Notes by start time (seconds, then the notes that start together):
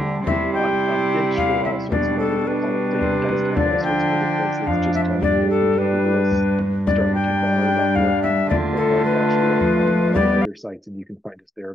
Already playing: D3 C4 E4
0.00 G3
0.24 C3 G3 C4 E4 E5, frame drum
0.54 G5
1.36 F5, frame drum
1.65 E5, frame drum
1.90 B2 G3 D4 G4 D5, frame drum
2.19 A4
2.45 G3 D4 G4 B4
3.01 C3, frame drum
3.29 frame drum
3.55 D3 F3 D4 A4 D5, frame drum
3.84 G5
4.66 F2 F3 D4 F5, frame drum
4.95 E5, frame drum
5.19 G2 G3 D4 G4, frame drum
5.23 D5
5.50 A4
5.73 D4 G4
5.77 G3 D4 B4
6.32 frame drum
6.59 frame drum
6.87 G3 D4 D5, frame drum
7.15 G5
7.95 F5, frame drum
8.23 E5, frame drum
8.47 D3 A3 D4 F4 D5
8.51 A3, frame drum
8.77 A4
9.05 B4
9.60 F3, frame drum
9.88 frame drum
10.12 G3 B3 D4 G4 D5, frame drum
10.42 F5